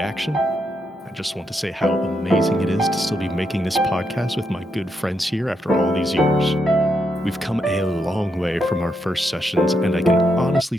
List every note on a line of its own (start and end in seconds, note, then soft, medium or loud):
0.00 2.27 C2 medium
0.00 2.27 C3 medium
0.00 1.82 G3 medium
0.00 1.82 C4 medium
0.00 1.82 E4 medium
0.00 1.83 B4 medium
0.00 0.33 G5 medium
0.00 2.32 A5 medium
0.35 1.79 E5 medium
0.35 1.86 G5 medium
1.81 2.22 G3 medium
1.81 2.22 C4 soft
1.81 2.22 E4 medium
1.81 2.22 B4 medium
1.81 2.29 E5 medium
2.30 6.13 A1 soft
2.30 6.13 A2 medium
2.30 3.89 G3 medium
2.30 3.89 C4 medium
2.30 3.90 E4 medium
2.30 3.90 A4 medium
2.30 3.75 C5 soft
2.30 2.80 E5 medium
2.79 3.72 G5 medium
3.75 5.65 C5 soft
3.75 5.65 G5 medium
5.68 6.08 G3 medium
5.68 6.09 C4 medium
5.68 6.09 E4 medium
5.68 6.09 A4 medium
6.17 10.01 D2 medium
6.17 10.01 D3 medium
6.17 7.76 F#3 medium
6.17 7.76 C4 medium
6.17 7.76 D4 medium
6.17 7.77 A4 medium
6.17 8.07 C5 medium
6.17 6.62 F#5 medium
6.66 7.65 E5 medium
7.63 8.62 D5 medium
8.61 9.55 C5 medium
9.56 9.96 F#3 medium
9.56 9.96 C4 soft
9.56 9.97 D4 medium
9.56 9.97 A4 medium
9.56 10.07 C5 medium
10.04 10.62 F1 medium
10.04 10.62 F2 medium
10.04 10.62 F3 medium
10.04 10.62 C4 medium
10.04 10.62 E4 soft
10.04 10.62 A4 medium
10.04 10.53 E5 medium
10.55 10.62 E5 medium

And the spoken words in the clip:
action, I just want to say how amazing it is to still be making this podcast with my good friends here after all these years. We've come a long way from our first sessions, and I can honestly